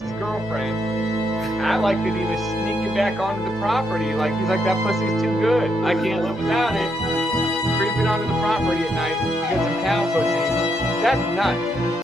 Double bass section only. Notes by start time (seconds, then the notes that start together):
0.07 A1
3.22 A1
6.38 E1
6.70 E1
7.01 E1
7.34 E1
7.64 E1
7.96 E1
8.28 E1
8.59 E1
8.90 E1
9.22 E1
9.53 B1
9.86 B1
10.17 B1
10.49 B1
10.80 B1
11.12 B1
11.44 B1
11.75 B1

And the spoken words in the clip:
his girlfriend. I liked that he was sneaking back onto the property. Like he's like, that pussy's too good. I can't live without it. Creeping onto the property at night to get some cow pussy. That's nuts.